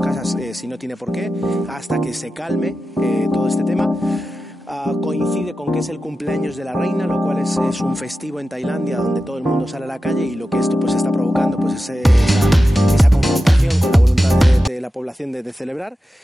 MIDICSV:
0, 0, Header, 1, 5, 480
1, 0, Start_track
1, 0, Tempo, 472441
1, 725, Time_signature, 4, 2, 24, 8
1, 14910, End_track
2, 0, Start_track
2, 0, Title_t, "Tine electric piano"
2, 0, Program_c, 0, 4
2, 0, Note_on_c, 0, 53, 90
2, 0, Note_on_c, 0, 56, 83
2, 2, Note_on_c, 0, 60, 85
2, 4, Note_on_c, 0, 62, 82
2, 5, Note_on_c, 0, 67, 95
2, 122, Note_off_c, 0, 53, 0
2, 123, Note_off_c, 0, 56, 0
2, 125, Note_off_c, 0, 60, 0
2, 126, Note_off_c, 0, 62, 0
2, 127, Note_off_c, 0, 67, 0
2, 238, Note_on_c, 0, 53, 77
2, 241, Note_on_c, 0, 56, 73
2, 243, Note_on_c, 0, 60, 74
2, 244, Note_on_c, 0, 62, 71
2, 247, Note_on_c, 0, 67, 89
2, 363, Note_off_c, 0, 53, 0
2, 365, Note_off_c, 0, 56, 0
2, 366, Note_off_c, 0, 60, 0
2, 366, Note_off_c, 0, 62, 0
2, 368, Note_off_c, 0, 67, 0
2, 1091, Note_on_c, 0, 53, 73
2, 1093, Note_on_c, 0, 55, 65
2, 1095, Note_on_c, 0, 58, 65
2, 1097, Note_on_c, 0, 62, 65
2, 1100, Note_on_c, 0, 67, 81
2, 1418, Note_off_c, 0, 53, 0
2, 1419, Note_off_c, 0, 55, 0
2, 1419, Note_off_c, 0, 58, 0
2, 1421, Note_off_c, 0, 62, 0
2, 1422, Note_off_c, 0, 67, 0
2, 1444, Note_on_c, 0, 53, 78
2, 1447, Note_on_c, 0, 55, 71
2, 1449, Note_on_c, 0, 58, 72
2, 1450, Note_on_c, 0, 62, 71
2, 1452, Note_on_c, 0, 67, 88
2, 1631, Note_off_c, 0, 53, 0
2, 1633, Note_off_c, 0, 55, 0
2, 1634, Note_off_c, 0, 58, 0
2, 1635, Note_off_c, 0, 62, 0
2, 1635, Note_off_c, 0, 67, 0
2, 1927, Note_on_c, 0, 51, 92
2, 1929, Note_on_c, 0, 58, 84
2, 1931, Note_on_c, 0, 60, 87
2, 1932, Note_on_c, 0, 62, 90
2, 1936, Note_on_c, 0, 65, 107
2, 2048, Note_off_c, 0, 51, 0
2, 2049, Note_off_c, 0, 58, 0
2, 2050, Note_off_c, 0, 60, 0
2, 2050, Note_off_c, 0, 62, 0
2, 2052, Note_off_c, 0, 65, 0
2, 2530, Note_on_c, 0, 53, 82
2, 2533, Note_on_c, 0, 56, 72
2, 2535, Note_on_c, 0, 60, 74
2, 2537, Note_on_c, 0, 62, 76
2, 2539, Note_on_c, 0, 67, 85
2, 2711, Note_off_c, 0, 53, 0
2, 2713, Note_off_c, 0, 56, 0
2, 2714, Note_off_c, 0, 60, 0
2, 2715, Note_off_c, 0, 62, 0
2, 2716, Note_off_c, 0, 67, 0
2, 3010, Note_on_c, 0, 53, 93
2, 3013, Note_on_c, 0, 56, 82
2, 3014, Note_on_c, 0, 60, 86
2, 3018, Note_on_c, 0, 62, 85
2, 3020, Note_on_c, 0, 67, 100
2, 3337, Note_off_c, 0, 53, 0
2, 3338, Note_off_c, 0, 56, 0
2, 3339, Note_off_c, 0, 60, 0
2, 3341, Note_off_c, 0, 62, 0
2, 3342, Note_off_c, 0, 67, 0
2, 3363, Note_on_c, 0, 53, 77
2, 3366, Note_on_c, 0, 56, 72
2, 3367, Note_on_c, 0, 60, 69
2, 3371, Note_on_c, 0, 62, 68
2, 3372, Note_on_c, 0, 67, 85
2, 3817, Note_off_c, 0, 53, 0
2, 3819, Note_off_c, 0, 56, 0
2, 3819, Note_off_c, 0, 60, 0
2, 3821, Note_off_c, 0, 62, 0
2, 3821, Note_off_c, 0, 67, 0
2, 3842, Note_on_c, 0, 53, 92
2, 3843, Note_on_c, 0, 56, 79
2, 3845, Note_on_c, 0, 60, 82
2, 3849, Note_on_c, 0, 62, 82
2, 3849, Note_on_c, 0, 67, 98
2, 3965, Note_off_c, 0, 53, 0
2, 3965, Note_off_c, 0, 56, 0
2, 3967, Note_off_c, 0, 60, 0
2, 3968, Note_off_c, 0, 62, 0
2, 3969, Note_off_c, 0, 67, 0
2, 4081, Note_on_c, 0, 53, 77
2, 4083, Note_on_c, 0, 56, 74
2, 4084, Note_on_c, 0, 60, 71
2, 4086, Note_on_c, 0, 62, 71
2, 4088, Note_on_c, 0, 67, 87
2, 4205, Note_off_c, 0, 53, 0
2, 4206, Note_off_c, 0, 56, 0
2, 4206, Note_off_c, 0, 60, 0
2, 4207, Note_off_c, 0, 62, 0
2, 4208, Note_off_c, 0, 67, 0
2, 4928, Note_on_c, 0, 53, 70
2, 4930, Note_on_c, 0, 55, 67
2, 4933, Note_on_c, 0, 58, 64
2, 4935, Note_on_c, 0, 62, 64
2, 4937, Note_on_c, 0, 67, 76
2, 5256, Note_off_c, 0, 53, 0
2, 5257, Note_off_c, 0, 55, 0
2, 5259, Note_off_c, 0, 58, 0
2, 5260, Note_off_c, 0, 62, 0
2, 5260, Note_off_c, 0, 67, 0
2, 5280, Note_on_c, 0, 53, 77
2, 5284, Note_on_c, 0, 55, 72
2, 5286, Note_on_c, 0, 58, 69
2, 5289, Note_on_c, 0, 62, 75
2, 5291, Note_on_c, 0, 67, 88
2, 5470, Note_off_c, 0, 53, 0
2, 5471, Note_off_c, 0, 55, 0
2, 5472, Note_off_c, 0, 58, 0
2, 5474, Note_off_c, 0, 62, 0
2, 5475, Note_off_c, 0, 67, 0
2, 5761, Note_on_c, 0, 51, 94
2, 5764, Note_on_c, 0, 58, 86
2, 5766, Note_on_c, 0, 60, 84
2, 5767, Note_on_c, 0, 62, 86
2, 5769, Note_on_c, 0, 65, 102
2, 5885, Note_off_c, 0, 51, 0
2, 5886, Note_off_c, 0, 58, 0
2, 5887, Note_off_c, 0, 60, 0
2, 5888, Note_off_c, 0, 62, 0
2, 5889, Note_off_c, 0, 65, 0
2, 6368, Note_on_c, 0, 53, 80
2, 6371, Note_on_c, 0, 56, 74
2, 6373, Note_on_c, 0, 60, 73
2, 6374, Note_on_c, 0, 62, 73
2, 6377, Note_on_c, 0, 67, 86
2, 6550, Note_off_c, 0, 53, 0
2, 6552, Note_off_c, 0, 56, 0
2, 6553, Note_off_c, 0, 60, 0
2, 6553, Note_off_c, 0, 62, 0
2, 6555, Note_off_c, 0, 67, 0
2, 6848, Note_on_c, 0, 56, 83
2, 6849, Note_on_c, 0, 53, 95
2, 6852, Note_on_c, 0, 60, 83
2, 6855, Note_on_c, 0, 62, 86
2, 6857, Note_on_c, 0, 67, 103
2, 7176, Note_off_c, 0, 56, 0
2, 7177, Note_off_c, 0, 53, 0
2, 7178, Note_off_c, 0, 60, 0
2, 7179, Note_off_c, 0, 62, 0
2, 7181, Note_off_c, 0, 67, 0
2, 7202, Note_on_c, 0, 53, 75
2, 7203, Note_on_c, 0, 56, 72
2, 7206, Note_on_c, 0, 60, 69
2, 7206, Note_on_c, 0, 62, 69
2, 7209, Note_on_c, 0, 67, 85
2, 7657, Note_off_c, 0, 53, 0
2, 7657, Note_off_c, 0, 56, 0
2, 7659, Note_off_c, 0, 60, 0
2, 7659, Note_off_c, 0, 62, 0
2, 7660, Note_off_c, 0, 67, 0
2, 7682, Note_on_c, 0, 53, 92
2, 7684, Note_on_c, 0, 56, 81
2, 7686, Note_on_c, 0, 60, 82
2, 7690, Note_on_c, 0, 62, 85
2, 7692, Note_on_c, 0, 67, 102
2, 7805, Note_off_c, 0, 53, 0
2, 7806, Note_off_c, 0, 56, 0
2, 7807, Note_off_c, 0, 60, 0
2, 7809, Note_off_c, 0, 62, 0
2, 7810, Note_off_c, 0, 67, 0
2, 7919, Note_on_c, 0, 53, 79
2, 7921, Note_on_c, 0, 56, 70
2, 7924, Note_on_c, 0, 60, 72
2, 7927, Note_on_c, 0, 62, 74
2, 7928, Note_on_c, 0, 67, 88
2, 8044, Note_off_c, 0, 53, 0
2, 8045, Note_off_c, 0, 56, 0
2, 8046, Note_off_c, 0, 60, 0
2, 8048, Note_off_c, 0, 62, 0
2, 8048, Note_off_c, 0, 67, 0
2, 8769, Note_on_c, 0, 53, 72
2, 8770, Note_on_c, 0, 55, 68
2, 8773, Note_on_c, 0, 58, 67
2, 8775, Note_on_c, 0, 62, 69
2, 8778, Note_on_c, 0, 67, 80
2, 9097, Note_off_c, 0, 53, 0
2, 9097, Note_off_c, 0, 55, 0
2, 9098, Note_off_c, 0, 58, 0
2, 9100, Note_off_c, 0, 62, 0
2, 9101, Note_off_c, 0, 67, 0
2, 9120, Note_on_c, 0, 53, 77
2, 9122, Note_on_c, 0, 55, 72
2, 9124, Note_on_c, 0, 58, 72
2, 9126, Note_on_c, 0, 62, 71
2, 9128, Note_on_c, 0, 67, 87
2, 9310, Note_off_c, 0, 53, 0
2, 9310, Note_off_c, 0, 55, 0
2, 9311, Note_off_c, 0, 58, 0
2, 9313, Note_off_c, 0, 62, 0
2, 9314, Note_off_c, 0, 67, 0
2, 9602, Note_on_c, 0, 51, 96
2, 9603, Note_on_c, 0, 58, 84
2, 9607, Note_on_c, 0, 60, 86
2, 9607, Note_on_c, 0, 62, 87
2, 9610, Note_on_c, 0, 65, 108
2, 9725, Note_off_c, 0, 51, 0
2, 9726, Note_off_c, 0, 58, 0
2, 9728, Note_off_c, 0, 60, 0
2, 9728, Note_off_c, 0, 62, 0
2, 9729, Note_off_c, 0, 65, 0
2, 10209, Note_on_c, 0, 53, 81
2, 10210, Note_on_c, 0, 56, 74
2, 10213, Note_on_c, 0, 60, 74
2, 10216, Note_on_c, 0, 62, 76
2, 10217, Note_on_c, 0, 67, 89
2, 10391, Note_off_c, 0, 53, 0
2, 10391, Note_off_c, 0, 56, 0
2, 10393, Note_off_c, 0, 60, 0
2, 10394, Note_off_c, 0, 62, 0
2, 10395, Note_off_c, 0, 67, 0
2, 10689, Note_on_c, 0, 53, 94
2, 10691, Note_on_c, 0, 56, 88
2, 10692, Note_on_c, 0, 60, 88
2, 10695, Note_on_c, 0, 62, 86
2, 10696, Note_on_c, 0, 67, 102
2, 11017, Note_off_c, 0, 53, 0
2, 11018, Note_off_c, 0, 56, 0
2, 11018, Note_off_c, 0, 60, 0
2, 11020, Note_off_c, 0, 62, 0
2, 11020, Note_off_c, 0, 67, 0
2, 11044, Note_on_c, 0, 53, 80
2, 11047, Note_on_c, 0, 56, 69
2, 11049, Note_on_c, 0, 60, 69
2, 11050, Note_on_c, 0, 62, 71
2, 11051, Note_on_c, 0, 67, 83
2, 11498, Note_off_c, 0, 53, 0
2, 11499, Note_off_c, 0, 56, 0
2, 11500, Note_off_c, 0, 60, 0
2, 11501, Note_off_c, 0, 62, 0
2, 11501, Note_off_c, 0, 67, 0
2, 11528, Note_on_c, 0, 53, 90
2, 11528, Note_on_c, 0, 56, 85
2, 11529, Note_on_c, 0, 60, 83
2, 11534, Note_on_c, 0, 62, 85
2, 11534, Note_on_c, 0, 67, 99
2, 11648, Note_off_c, 0, 53, 0
2, 11648, Note_off_c, 0, 56, 0
2, 11649, Note_off_c, 0, 60, 0
2, 11651, Note_off_c, 0, 62, 0
2, 11651, Note_off_c, 0, 67, 0
2, 11762, Note_on_c, 0, 53, 82
2, 11767, Note_on_c, 0, 56, 72
2, 11767, Note_on_c, 0, 60, 71
2, 11770, Note_on_c, 0, 62, 73
2, 11771, Note_on_c, 0, 67, 86
2, 11885, Note_off_c, 0, 53, 0
2, 11888, Note_off_c, 0, 56, 0
2, 11888, Note_off_c, 0, 60, 0
2, 11889, Note_off_c, 0, 62, 0
2, 11890, Note_off_c, 0, 67, 0
2, 12240, Note_on_c, 0, 53, 97
2, 12244, Note_on_c, 0, 55, 93
2, 12246, Note_on_c, 0, 58, 89
2, 12247, Note_on_c, 0, 62, 91
2, 12248, Note_on_c, 0, 67, 110
2, 12559, Note_off_c, 0, 53, 0
2, 12561, Note_off_c, 0, 55, 0
2, 12562, Note_off_c, 0, 58, 0
2, 12563, Note_off_c, 0, 62, 0
2, 12563, Note_off_c, 0, 67, 0
2, 12610, Note_on_c, 0, 53, 76
2, 12613, Note_on_c, 0, 55, 72
2, 12614, Note_on_c, 0, 58, 70
2, 12616, Note_on_c, 0, 62, 69
2, 12617, Note_on_c, 0, 67, 88
2, 12937, Note_off_c, 0, 53, 0
2, 12939, Note_off_c, 0, 55, 0
2, 12939, Note_off_c, 0, 58, 0
2, 12940, Note_off_c, 0, 62, 0
2, 12941, Note_off_c, 0, 67, 0
2, 12962, Note_on_c, 0, 53, 83
2, 12965, Note_on_c, 0, 55, 74
2, 12967, Note_on_c, 0, 58, 79
2, 12968, Note_on_c, 0, 62, 79
2, 12970, Note_on_c, 0, 67, 92
2, 13150, Note_off_c, 0, 53, 0
2, 13152, Note_off_c, 0, 55, 0
2, 13153, Note_off_c, 0, 58, 0
2, 13153, Note_off_c, 0, 62, 0
2, 13154, Note_off_c, 0, 67, 0
2, 13441, Note_on_c, 0, 51, 99
2, 13443, Note_on_c, 0, 58, 91
2, 13446, Note_on_c, 0, 60, 90
2, 13447, Note_on_c, 0, 62, 93
2, 13451, Note_on_c, 0, 65, 112
2, 13565, Note_off_c, 0, 51, 0
2, 13566, Note_off_c, 0, 58, 0
2, 13567, Note_off_c, 0, 60, 0
2, 13568, Note_off_c, 0, 62, 0
2, 13570, Note_off_c, 0, 65, 0
2, 14045, Note_on_c, 0, 53, 84
2, 14047, Note_on_c, 0, 56, 79
2, 14049, Note_on_c, 0, 60, 81
2, 14050, Note_on_c, 0, 62, 79
2, 14055, Note_on_c, 0, 67, 94
2, 14229, Note_off_c, 0, 53, 0
2, 14230, Note_off_c, 0, 56, 0
2, 14231, Note_off_c, 0, 60, 0
2, 14231, Note_off_c, 0, 62, 0
2, 14234, Note_off_c, 0, 67, 0
2, 14528, Note_on_c, 0, 53, 100
2, 14530, Note_on_c, 0, 56, 94
2, 14533, Note_on_c, 0, 60, 90
2, 14535, Note_on_c, 0, 62, 93
2, 14538, Note_on_c, 0, 67, 107
2, 14856, Note_off_c, 0, 53, 0
2, 14857, Note_off_c, 0, 56, 0
2, 14859, Note_off_c, 0, 60, 0
2, 14859, Note_off_c, 0, 62, 0
2, 14861, Note_off_c, 0, 67, 0
2, 14910, End_track
3, 0, Start_track
3, 0, Title_t, "Fingered electric bass"
3, 0, Program_c, 1, 33
3, 12245, Note_on_c, 1, 43, 102
3, 12443, Note_off_c, 1, 43, 0
3, 12486, Note_on_c, 1, 43, 85
3, 12589, Note_off_c, 1, 43, 0
3, 12610, Note_on_c, 1, 31, 102
3, 12931, Note_off_c, 1, 31, 0
3, 12962, Note_on_c, 1, 43, 100
3, 13067, Note_off_c, 1, 43, 0
3, 13088, Note_on_c, 1, 31, 100
3, 13182, Note_off_c, 1, 31, 0
3, 13330, Note_on_c, 1, 36, 101
3, 13423, Note_off_c, 1, 36, 0
3, 13810, Note_on_c, 1, 48, 94
3, 13903, Note_off_c, 1, 48, 0
3, 13926, Note_on_c, 1, 41, 89
3, 14029, Note_off_c, 1, 41, 0
3, 14164, Note_on_c, 1, 41, 105
3, 14363, Note_off_c, 1, 41, 0
3, 14404, Note_on_c, 1, 41, 90
3, 14508, Note_off_c, 1, 41, 0
3, 14533, Note_on_c, 1, 29, 108
3, 14852, Note_off_c, 1, 29, 0
3, 14910, End_track
4, 0, Start_track
4, 0, Title_t, "Muted fingered electric bass strokes"
4, 13205, Note_on_c, 9, 29, 45
4, 13306, Note_off_c, 9, 29, 0
4, 14910, End_track
5, 0, Start_track
5, 0, Title_t, "Drums"
5, 12243, Note_on_c, 9, 42, 85
5, 12243, Note_on_c, 9, 49, 106
5, 12246, Note_on_c, 9, 36, 116
5, 12250, Note_on_c, 9, 82, 70
5, 12345, Note_off_c, 9, 42, 0
5, 12345, Note_off_c, 9, 49, 0
5, 12347, Note_off_c, 9, 36, 0
5, 12351, Note_off_c, 9, 82, 0
5, 12370, Note_on_c, 9, 42, 54
5, 12377, Note_on_c, 9, 82, 38
5, 12472, Note_off_c, 9, 42, 0
5, 12479, Note_off_c, 9, 82, 0
5, 12483, Note_on_c, 9, 46, 108
5, 12486, Note_on_c, 9, 64, 91
5, 12584, Note_off_c, 9, 46, 0
5, 12588, Note_off_c, 9, 64, 0
5, 12610, Note_on_c, 9, 42, 37
5, 12614, Note_on_c, 9, 82, 78
5, 12711, Note_off_c, 9, 42, 0
5, 12715, Note_off_c, 9, 82, 0
5, 12722, Note_on_c, 9, 38, 119
5, 12722, Note_on_c, 9, 42, 85
5, 12724, Note_on_c, 9, 82, 71
5, 12725, Note_on_c, 9, 36, 101
5, 12823, Note_off_c, 9, 38, 0
5, 12823, Note_off_c, 9, 42, 0
5, 12825, Note_off_c, 9, 82, 0
5, 12827, Note_off_c, 9, 36, 0
5, 12851, Note_on_c, 9, 42, 37
5, 12866, Note_on_c, 9, 82, 44
5, 12953, Note_off_c, 9, 42, 0
5, 12962, Note_on_c, 9, 46, 90
5, 12968, Note_off_c, 9, 82, 0
5, 13063, Note_off_c, 9, 46, 0
5, 13088, Note_on_c, 9, 42, 54
5, 13099, Note_on_c, 9, 82, 79
5, 13190, Note_off_c, 9, 42, 0
5, 13201, Note_off_c, 9, 82, 0
5, 13202, Note_on_c, 9, 42, 81
5, 13205, Note_on_c, 9, 36, 127
5, 13207, Note_on_c, 9, 82, 78
5, 13303, Note_off_c, 9, 42, 0
5, 13307, Note_off_c, 9, 36, 0
5, 13308, Note_off_c, 9, 82, 0
5, 13329, Note_on_c, 9, 64, 96
5, 13329, Note_on_c, 9, 82, 37
5, 13331, Note_on_c, 9, 42, 37
5, 13431, Note_off_c, 9, 64, 0
5, 13431, Note_off_c, 9, 82, 0
5, 13432, Note_off_c, 9, 42, 0
5, 13441, Note_on_c, 9, 46, 106
5, 13444, Note_on_c, 9, 64, 84
5, 13543, Note_off_c, 9, 46, 0
5, 13546, Note_off_c, 9, 64, 0
5, 13570, Note_on_c, 9, 42, 37
5, 13571, Note_on_c, 9, 82, 89
5, 13671, Note_off_c, 9, 42, 0
5, 13673, Note_off_c, 9, 82, 0
5, 13682, Note_on_c, 9, 38, 126
5, 13682, Note_on_c, 9, 42, 83
5, 13685, Note_on_c, 9, 36, 107
5, 13685, Note_on_c, 9, 82, 73
5, 13783, Note_off_c, 9, 38, 0
5, 13783, Note_off_c, 9, 42, 0
5, 13786, Note_off_c, 9, 36, 0
5, 13787, Note_off_c, 9, 82, 0
5, 13810, Note_on_c, 9, 42, 39
5, 13812, Note_on_c, 9, 82, 41
5, 13911, Note_off_c, 9, 42, 0
5, 13914, Note_off_c, 9, 82, 0
5, 13923, Note_on_c, 9, 46, 89
5, 14025, Note_off_c, 9, 46, 0
5, 14040, Note_on_c, 9, 82, 80
5, 14052, Note_on_c, 9, 42, 38
5, 14141, Note_off_c, 9, 82, 0
5, 14154, Note_off_c, 9, 42, 0
5, 14156, Note_on_c, 9, 82, 66
5, 14165, Note_on_c, 9, 36, 124
5, 14165, Note_on_c, 9, 42, 84
5, 14257, Note_off_c, 9, 82, 0
5, 14266, Note_off_c, 9, 36, 0
5, 14267, Note_off_c, 9, 42, 0
5, 14291, Note_on_c, 9, 82, 42
5, 14293, Note_on_c, 9, 42, 52
5, 14392, Note_off_c, 9, 82, 0
5, 14394, Note_off_c, 9, 42, 0
5, 14403, Note_on_c, 9, 64, 83
5, 14404, Note_on_c, 9, 46, 113
5, 14505, Note_off_c, 9, 64, 0
5, 14506, Note_off_c, 9, 46, 0
5, 14527, Note_on_c, 9, 82, 73
5, 14530, Note_on_c, 9, 42, 36
5, 14628, Note_off_c, 9, 82, 0
5, 14632, Note_off_c, 9, 42, 0
5, 14638, Note_on_c, 9, 82, 73
5, 14644, Note_on_c, 9, 36, 114
5, 14644, Note_on_c, 9, 38, 124
5, 14644, Note_on_c, 9, 42, 78
5, 14739, Note_off_c, 9, 82, 0
5, 14745, Note_off_c, 9, 38, 0
5, 14745, Note_off_c, 9, 42, 0
5, 14746, Note_off_c, 9, 36, 0
5, 14771, Note_on_c, 9, 42, 36
5, 14771, Note_on_c, 9, 82, 37
5, 14873, Note_off_c, 9, 42, 0
5, 14873, Note_off_c, 9, 82, 0
5, 14910, End_track
0, 0, End_of_file